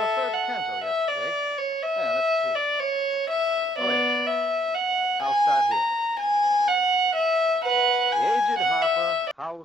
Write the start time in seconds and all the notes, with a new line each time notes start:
Already playing: A4 E5
0.34 F#5
0.84 E5
1.08 D5
1.58 C#5
1.82 E5
2.55 D5
2.80 C#5
3.30 E5
3.78 B3 D5
4.27 E5
4.74 F#5
5.22 G#5
5.71 A#5
6.19 G#5
6.67 F#5
7.15 E5
7.64 B4 F#5
8.12 G#5
8.58 F#5
8.82 E5